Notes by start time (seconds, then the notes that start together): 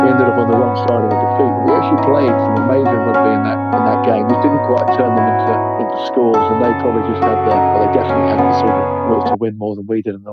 Already playing: G#2 B3 C#4 D#4 F#4
0.52 B3
1.11 D#4
1.68 G#2 E4
1.98 D#4
2.28 C#4
2.56 C#4
2.85 F#4
3.14 G#2 C#4
3.72 B3
4.29 D#4
4.88 G#2 F#4
5.17 E4
5.47 D#4
6.34 F#2 C#3 A4
6.64 A4
7.22 F#4
7.51 D#4
8.09 C#4
8.38 B3
8.67 C#4
9.26 B3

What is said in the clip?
we ended up on the wrong side of a defeat, but we actually played some amazing rugby in that in that game. Just didn't quite turn them into into scores, and they probably just had the well, they definitely had the sort of will to win more than we did in the